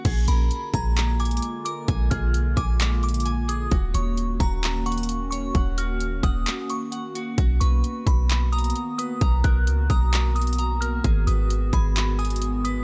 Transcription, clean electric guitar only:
\new Staff \with { instrumentName = "Clean electric guitar" } { \time 4/4 \key bes \phrygian \tempo 4 = 131 aes'8 bes'4 aes'4 aes''4 bes'8 | aes''8 aes'4 aes''4. aes''8 aes'8 | ges'8 des''4 ges'4 ges''4 des''8 | ges''8 ges'4 ges''4. ges''8 ges'8 |
fis'8 b'2 ais''4 b'8 | ais''8 ais'4 ais''4. ais''8 ais'8 | aes'8 ces''4 aes'4 aes''4 ces''8 | }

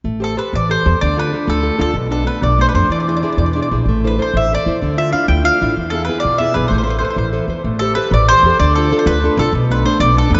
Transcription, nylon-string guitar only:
\new Staff \with { instrumentName = "Nylon-string guitar" } { \time 6/8 \key a \minor \tempo 4. = 127 a8 <g' a' c''>8 <g' a' c''>8 e8 <g' a' c''>8 <g' a' c''>8 | d8 <d' f' a'>8 <d' f' a'>8 a8 <d' f' a'>8 <d' f' a'>8 | b,8 <a b d'>8 <a b d'>8 b,8 <a b d'>8 <a b d'>8 | e8 <d' e' gis'>8 <d' e' gis'>8 b,8 <d' e' gis'>8 <d' e' gis'>8 |
a8 <e' a' c''>8 <e' a' c''>8 e8 <e' a' c''>8 <e' a' c''>8 | d8 <d' e' f'>8 <d' e' f'>8 a8 <d' f'>8 <d' e' f'>8 | e8 <b e' gis'>8 <b e' gis'>8 b,8 <b e' gis'>8 <b e' gis'>8 | a8 <a' b' c''>8 <a' b' c''>8 e8 <a' b' c''>8 <a' b' c''>8 |
a8 <g' a' c''>8 <g' a' c''>8 e8 <g' a' c''>8 <g' a' c''>8 | d8 <d' f' a'>8 <d' f' a'>8 a8 <d' f' a'>8 <d' f' a'>8 | b,8 <a b d'>8 <a b d'>8 b,8 <a b d'>8 <a b d'>8 | }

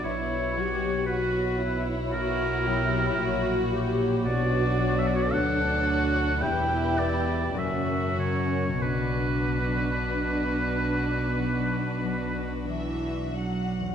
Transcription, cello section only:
\new Staff \with { instrumentName = "Cello section" } { \clef bass \time 4/4 \key b \minor \tempo 4 = 54 b,2. ais,4 | b,4 d,4 e,4 fis,4 | b,2. e8 fis8 | }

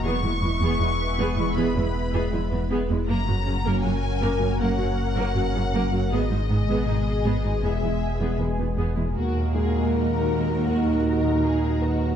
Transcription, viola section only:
\new Staff \with { instrumentName = "Viola section" } { \time 4/4 \key ees \phrygian \tempo 4 = 79 <b gis'>16 <gis e'>16 <e b>16 <b gis'>16 <gis e'>16 r16 <b gis'>16 <gis e'>16 <b gis'>16 <gis e'>16 r16 <b gis'>16 <gis e'>16 <e b>16 <b gis'>16 <gis e'>16 | <bes bes'>16 <ges ges'>16 <des des'>16 <bes bes'>16 <ges ges'>16 r16 <bes bes'>16 <ges ges'>16 <bes bes'>16 <ges ges'>16 r16 <bes bes'>16 <ges ges'>16 <des des'>16 <bes bes'>16 <ges ges'>16 | <ces' aes'>16 <aes ees'>16 <ees ces'>16 <ces' aes'>16 <aes ees'>16 r16 <ces' aes'>16 <aes ees'>16 <b gis'>16 <gis e'>16 r16 <b gis'>16 <gis e'>16 <e b>16 <b gis'>16 <gis e'>16 | <ges' bes'>1 | }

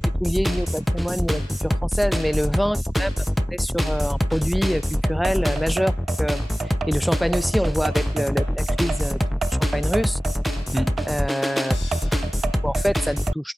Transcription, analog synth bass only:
\new Staff \with { instrumentName = "Analog synth bass" } { \clef bass \time 4/4 \key d \dorian \tempo 4 = 144 r16 e,,16 e,,16 e,,16 r16 e,,16 e,,16 e,,16 r16 e,,16 e,,16 e,,16 r16 g,,16 g,,16 g,,16 | r16 e,,16 e,,16 e,,16 r16 e,,16 e,,16 e,,16 r16 e,,16 e,,16 d,,16 r16 g,,16 g,,16 g,,16 | r16 e,,16 e,,16 e,,16 r16 e,,16 e,,16 e,,16 r16 e,,16 e,,16 e,,16 r16 e,,16 e,,16 e,,16 | r16 f,,16 f,,16 f,,16 r16 f,,16 f,,16 f,,16 r16 f,,16 f,,16 c,16 r16 a,,16 a,,16 a,,16 |
r16 f,,16 f,,16 f,,16 r16 f,,16 f,,16 f,,16 r16 f,,16 f,,16 f,,16 r16 a,,16 a,,16 a,,16 | r16 f,,16 f,,16 f,,16 r16 f,,16 f,,16 f,,16 r16 f,,16 f,,16 c,16 r16 a,,16 a,,16 a,,16 | r16 f,,16 f,,16 f,,16 r16 f,,16 f,,16 f,,16 r16 f,,16 f,,16 f,,16 r4 | r16 e,,16 e,,16 e,,16 r16 e,,16 e,,16 e,,16 r16 e,,16 e,,16 d,,16 r16 g,,16 g,,16 g,,16 | }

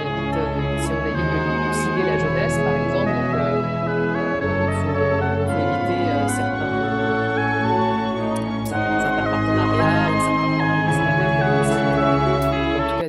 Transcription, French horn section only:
\new Staff \with { instrumentName = "French horn section" } { \time 4/4 \key cis \minor \tempo 4 = 111 << { e'2 fis'2 | e'1 | cis'1~ | cis'1 |
dis'1 | e'1 | } \\ { gis1~ | gis1 | a2 b2 | a1 |
bis1 | cis'1 | } >> }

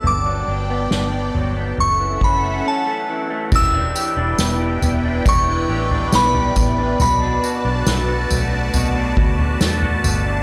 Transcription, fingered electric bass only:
\new Staff \with { instrumentName = "Fingered electric bass" } { \clef bass \time 4/4 \key e \dorian \tempo 4 = 69 g,,8 g,,8 g,,8 g,,8 fis,,8 fis,,8 r4 | e,,8 r16 e,,16 e,,8 e,,8 e,,8 a,,8 b,,8 a,,8 | b,,8 r16 b,,16 b,,8 b,,8 b,,8 d,8 e,8 g,,8 | }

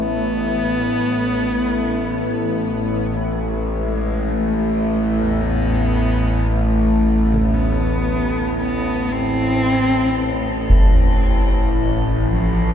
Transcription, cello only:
\new Staff \with { instrumentName = "Cello" } { \time 4/4 \key a \minor \tempo 4 = 56 b2. r8 gis8 | a4 b4 a4 b4 | b8 c'4. r4. f8 | }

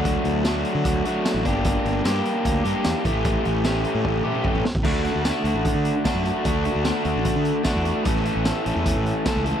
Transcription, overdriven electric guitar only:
\new Staff \with { instrumentName = "Overdriven electric guitar" } { \time 4/4 \key d \major \tempo 4 = 150 <fis a d' fis'>4 <fis a d' fis'>4. <fis a d' fis'>4 <bes d' g'>8~ | <bes d' g'>4 <bes d' g'>4. <bes d' g'>4 <e a cis' g'>8~ | <e a cis' g'>4 <e a cis' g'>4. <e a cis' g'>4 r8 | <a d' fis'>8 <d' fis'>8 <a d' fis'>8 <d' fis'>4. <a d' fis'>8 <d' fis'>8 |
<a d' fis'>8 <d' fis'>8 <a d' fis'>8 <d' fis'>4. <a d' fis'>8 <d' fis'>8 | <e a cis' a'>8 <a cis' a'>8 <e a cis' a'>8 <a cis' a'>4. <e a cis' a'>8 <a cis' a'>8 | }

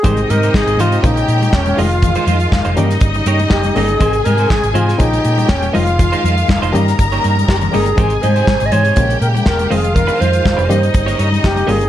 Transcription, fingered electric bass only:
\new Staff \with { instrumentName = "Fingered electric bass" } { \clef bass \time 4/4 \key aes \major \tempo 4 = 121 aes,,8 aes,8 aes,,16 aes,,16 aes,8 bes,,8 bes,8 fes,,8 f,,8~ | f,,8 f,8 f,,16 f,,16 g,8 g,,8 g,8 ges,,8 g,,8 | aes,,8 aes,8 aes,,16 aes,,16 aes,8 bes,,8 bes,8 fes,,8 f,,8~ | f,,8 f,8 f,,16 f,,16 g,8 g,,8 g,8 ges,,8 g,,8 |
aes,,8 aes,8 aes,,16 aes,,16 aes,8 bes,,8 bes,8 fes,,8 f,,8~ | f,,8 f,8 f,,16 f,,16 g,8 g,,8 g,8 ges,,8 g,,8 | }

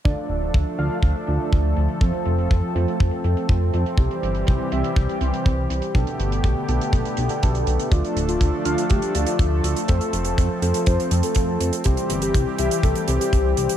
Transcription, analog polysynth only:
\new Staff \with { instrumentName = "Analog polysynth" } { \time 4/4 \key d \dorian \tempo 4 = 122 <d d' f' a' d''>4. <d d' f' a' f''>8 r8 <d d' f' a' d''>4. | <f c' f' a' c''>4. <f c' f' a' c''>2~ <f c' f' a' c''>8 | <c c' e' g' c''>4. <c c' e' g' e''>8 r8 <c c' e' g' c''>4. | <b, b d' g' a'>4. <b, b d' g' a'>4~ <b, b d' g' a'>16 <b, b d' g' a'>16 <b, b d' g' a'>4 |
<d d' f' a' d''>4. <d d' f' a' f''>8 r8 <d d' f' a' d''>4. | <f c' f' a' c''>4. <f c' f' a' c''>2~ <f c' f' a' c''>8 | <c c' e' g' c''>4. <c c' e' g' e''>8 r8 <c c' e' g' c''>4. | }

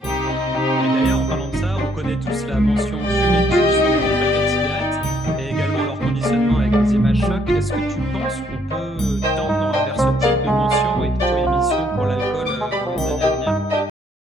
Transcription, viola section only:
\new Staff \with { instrumentName = "Viola section" } { \time 2/4 \key c \minor \tempo 4 = 121 ees'8 c'8 ees'8 c'8 | r8 g'8 r8 g'8 | r8 aes'8 r8 aes'8 | g'4 g'4 |
g'4 g'8 ees'8 | r8 g'8 r8 g'8 | r8 aes'8 r8 aes'8 | r8 g'8 r8 b'8 |
r8 c''8 r8 c''8 | r8 c''8 r8 c''8 | r8 aes'8 r8 aes'8 | r8 g'8 r8 g'8 |
r8 g'8 r8 g'8 | r8 g'8 r8 g'8 | }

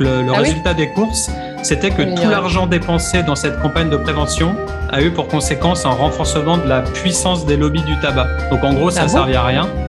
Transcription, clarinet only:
\new Staff \with { instrumentName = "Clarinet" } { \time 4/4 \key g \minor \tempo 4 = 97 r1 | bes'2 g'4 g'8 bes'8 | c''2 a'4. r8 | bes'2 c''2 | }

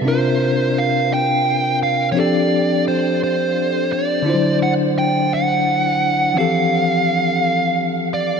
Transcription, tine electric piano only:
\new Staff \with { instrumentName = "Tine electric piano" } { \time 6/8 \key f \major \tempo 4. = 57 <c c' d' e' f' bes'>2. | <f c' d' g' a'>2. | <d fis d' e' f' c''>2. | <e f c' g' a'>2. | }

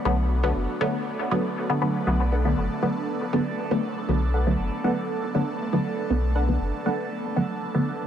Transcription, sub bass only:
\new Staff \with { instrumentName = "Sub bass" } { \clef bass \time 4/4 \key b \minor \tempo 4 = 119 b,,4 fis,,8 r2 r8 | b,,4 fis,,8 r2 r8 | b,,4 fis,,8 r2 r8 | b,,4 fis,,8 r2 r8 | }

